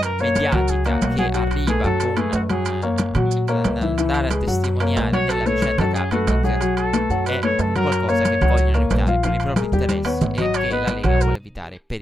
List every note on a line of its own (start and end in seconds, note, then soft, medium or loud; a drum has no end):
0.00 0.47 F#2 medium
0.00 high conga soft
0.00 high timbale medium
0.00 maracas medium
0.04 0.22 A#4 medium
0.19 0.47 A#3 medium
0.19 0.47 A#4 medium
0.19 0.54 C#5 medium
0.19 0.47 C#5 medium
0.19 high conga soft
0.19 maracas soft
0.36 high conga medium
0.36 high timbale medium
0.36 low timbale medium
0.36 maracas medium
0.52 0.98 C#2 medium
0.52 0.79 F#3 medium
0.52 0.80 F#4 medium
0.52 0.71 A#4 medium
0.52 0.80 F#5 medium
0.52 low conga medium
0.52 high timbale medium
0.52 maracas soft
0.68 0.87 G#4 medium
0.68 maracas medium
0.85 1.13 A#3 medium
0.85 1.18 F#4 medium
0.85 1.13 A#4 medium
0.85 1.13 C#5 medium
0.85 high conga soft
0.85 high timbale medium
0.85 maracas soft
1.02 1.78 B1 medium
1.02 high conga medium
1.02 high timbale medium
1.02 low timbale medium
1.02 maracas medium
1.17 1.32 F#3 medium
1.17 1.32 F#4 medium
1.17 1.26 G#4 medium
1.17 1.32 F#5 medium
1.17 high conga medium
1.17 maracas soft
1.34 1.62 F#3 medium
1.34 1.62 F#4 medium
1.34 1.66 F#4 medium
1.34 1.62 F#5 medium
1.34 high conga soft
1.34 high timbale medium
1.34 maracas medium
1.51 high conga soft
1.51 high timbale medium
1.51 maracas soft
1.67 1.81 A3 medium
1.67 1.83 G#4 medium
1.67 1.81 A4 medium
1.67 1.81 B4 medium
1.67 high conga medium
1.67 high timbale medium
1.67 low timbale medium
1.67 maracas medium
1.84 2.30 F#2 medium
1.84 2.11 F#3 medium
1.84 2.11 F#4 medium
1.84 2.20 A4 medium
1.84 2.11 F#5 medium
1.84 high conga soft
1.84 maracas soft
2.00 high conga soft
2.00 high timbale medium
2.00 maracas medium
2.17 2.44 A3 medium
2.17 2.34 G#4 medium
2.17 2.44 A4 medium
2.17 2.44 B4 medium
2.17 high conga soft
2.17 high timbale medium
2.17 maracas soft
2.33 3.10 F#2 medium
2.33 2.42 F#4 medium
2.33 high conga soft
2.33 low timbale medium
2.33 maracas medium
2.50 2.77 F#3 medium
2.50 2.77 F#4 medium
2.50 2.81 G#4 medium
2.50 2.77 F#5 medium
2.50 high conga medium
2.50 high timbale medium
2.50 maracas soft
2.65 high conga soft
2.65 high timbale medium
2.65 maracas medium
2.82 3.10 A#3 medium
2.82 3.10 A#4 medium
2.82 3.10 C#5 medium
2.82 high conga soft
2.82 maracas soft
2.98 high conga medium
2.98 high timbale medium
2.98 low timbale medium
2.98 maracas medium
3.15 3.61 A#2 medium
3.15 3.43 F#3 medium
3.15 3.43 F#4 medium
3.15 3.43 F#5 medium
3.15 low conga medium
3.15 high timbale medium
3.15 maracas soft
3.31 high conga soft
3.31 maracas medium
3.48 3.75 A#3 medium
3.48 3.76 A#4 medium
3.48 3.76 C#5 medium
3.48 high conga soft
3.48 high timbale medium
3.48 maracas soft
3.64 4.41 C#2 medium
3.64 high conga medium
3.64 high timbale medium
3.64 low timbale medium
3.64 maracas medium
3.81 3.95 E3 medium
3.81 3.95 E4 medium
3.81 3.95 E5 medium
3.81 high conga medium
3.81 maracas soft
3.98 4.25 E3 medium
3.98 4.25 E4 medium
3.98 4.25 E5 medium
3.98 high conga soft
3.98 high timbale medium
3.98 maracas medium
4.14 high conga soft
4.14 high timbale medium
4.14 maracas soft
4.31 4.44 G#3 medium
4.31 4.44 G#4 medium
4.31 4.44 B4 medium
4.31 high conga medium
4.31 high timbale medium
4.31 low timbale medium
4.31 maracas medium
4.47 4.93 F#2 medium
4.47 4.74 F#3 medium
4.47 4.74 F#4 medium
4.47 4.75 F#5 medium
4.47 high conga soft
4.47 maracas soft
4.64 high conga soft
4.64 high timbale medium
4.64 maracas medium
4.80 5.07 A#3 medium
4.80 5.07 A#4 medium
4.80 5.08 C#5 medium
4.80 high conga soft
4.80 high timbale medium
4.80 maracas soft
4.96 5.73 B1 medium
4.96 high conga soft
4.96 low timbale medium
4.96 maracas medium
5.12 5.40 F#3 medium
5.12 5.40 F#4 medium
5.12 5.32 C#5 loud
5.12 5.40 F#5 medium
5.12 high conga medium
5.12 high timbale medium
5.12 maracas soft
5.29 5.48 A4 medium
5.29 high conga soft
5.29 high timbale medium
5.29 maracas medium
5.46 5.73 A3 medium
5.46 5.73 A4 medium
5.46 5.73 B4 medium
5.46 5.81 C#5 medium
5.46 high conga soft
5.46 maracas soft
5.62 high conga medium
5.62 high timbale medium
5.62 low timbale medium
5.62 maracas medium
5.78 6.24 F#2 medium
5.78 6.06 F#3 medium
5.78 6.06 F#4 medium
5.78 5.94 A4 loud
5.78 6.06 F#5 medium
5.78 low conga medium
5.78 high timbale medium
5.78 maracas soft
5.95 6.10 G#4 medium
5.95 high conga soft
5.95 maracas medium
6.11 6.39 A3 medium
6.11 6.46 F#4 medium
6.11 6.39 A4 medium
6.11 6.39 B4 medium
6.11 high conga soft
6.11 high timbale medium
6.11 maracas soft
6.27 7.04 B1 medium
6.27 high conga medium
6.27 high timbale medium
6.27 low timbale medium
6.27 maracas medium
6.43 6.58 F#3 medium
6.43 6.58 F#4 medium
6.43 6.77 G#4 loud
6.43 6.58 F#5 medium
6.43 high conga medium
6.43 maracas soft
6.61 6.88 F#3 medium
6.61 6.88 F#4 medium
6.61 6.88 F#5 medium
6.61 high conga soft
6.61 high timbale medium
6.61 maracas medium
6.77 7.23 A4 medium
6.77 high conga soft
6.77 high timbale medium
6.77 maracas soft
6.93 7.07 A3 medium
6.93 7.07 A4 medium
6.93 7.07 B4 medium
6.93 high conga medium
6.93 high timbale medium
6.93 low timbale medium
6.93 maracas medium
7.09 7.56 F#2 medium
7.09 7.37 F#3 medium
7.09 7.37 F#4 medium
7.09 7.37 F#5 medium
7.09 high conga soft
7.09 maracas soft
7.26 7.42 B4 medium
7.26 high conga soft
7.26 high timbale medium
7.26 maracas medium
7.43 7.70 A3 medium
7.43 7.70 A4 medium
7.43 7.70 B4 medium
7.43 7.62 C#5 medium
7.43 high conga soft
7.43 high timbale medium
7.43 maracas soft
7.59 8.35 F#2 medium
7.59 7.75 A4 medium
7.59 high conga soft
7.59 low timbale medium
7.59 maracas medium
7.76 8.03 F#3 medium
7.76 8.03 F#4 medium
7.76 8.11 A#4 loud
7.76 8.03 F#5 medium
7.76 high conga medium
7.76 high timbale medium
7.76 maracas soft
7.92 high conga soft
7.92 high timbale medium
7.92 maracas medium
8.08 8.35 A#3 medium
8.08 8.35 A#4 medium
8.08 8.36 C#5 medium
8.08 8.74 C#5 medium
8.08 high conga soft
8.08 maracas soft
8.25 high conga medium
8.25 high timbale medium
8.25 low timbale medium
8.25 maracas medium
8.41 8.87 C#2 medium
8.41 8.69 F#3 medium
8.41 8.69 F#4 medium
8.41 8.69 F#5 medium
8.41 low conga medium
8.41 high timbale medium
8.41 maracas soft
8.57 high conga soft
8.57 maracas medium
8.74 9.01 A#3 medium
8.74 9.02 A#4 medium
8.74 9.02 C#5 medium
8.74 high conga soft
8.74 high timbale medium
8.74 maracas soft
8.90 9.67 A#1 medium
8.90 high conga medium
8.90 high timbale medium
8.90 low timbale medium
8.90 maracas medium
9.07 9.21 F3 medium
9.07 9.21 F4 medium
9.07 9.21 F5 medium
9.07 high conga medium
9.07 maracas soft
9.23 9.51 F3 medium
9.23 9.51 F4 medium
9.23 9.51 F5 medium
9.23 high conga soft
9.23 high timbale medium
9.23 maracas medium
9.40 high conga soft
9.40 high timbale medium
9.40 maracas soft
9.56 9.70 G#3 medium
9.56 9.70 G#4 medium
9.56 9.70 A#4 medium
9.56 high conga medium
9.56 high timbale medium
9.56 low timbale medium
9.56 maracas medium
9.72 10.18 D#2 medium
9.72 10.00 G3 medium
9.72 10.00 G4 medium
9.72 10.00 G5 medium
9.72 high conga medium
9.72 maracas soft
9.89 high conga medium
9.89 high timbale medium
9.89 maracas medium
10.05 10.32 B3 medium
10.05 10.33 B4 medium
10.05 10.33 C#5 medium
10.05 high timbale medium
10.05 maracas soft
10.21 10.98 G#1 medium
10.21 low conga loud
10.21 low timbale medium
10.21 maracas medium
10.38 10.65 F#3 medium
10.38 10.65 F#4 medium
10.38 10.58 D#5 medium
10.38 10.65 F#5 medium
10.38 low conga medium
10.38 high timbale medium
10.38 maracas soft
10.54 10.72 C#5 loud
10.54 high timbale medium
10.54 maracas medium
10.71 10.98 B3 medium
10.71 10.98 B4 medium
10.71 11.00 B4 medium
10.71 10.98 D#5 medium
10.71 high conga soft
10.71 maracas soft
10.87 high conga medium
10.87 high timbale medium
10.87 low timbale medium
10.87 maracas medium
11.00 11.35 B1 medium
11.00 11.31 F#3 medium
11.00 11.07 B4 medium
11.00 low conga medium
11.00 high timbale medium
11.00 maracas soft
11.05 11.31 F#4 medium
11.05 11.23 C#5 loud
11.05 11.32 F#5 medium
11.21 11.35 A#4 medium
11.21 high conga soft
11.21 maracas medium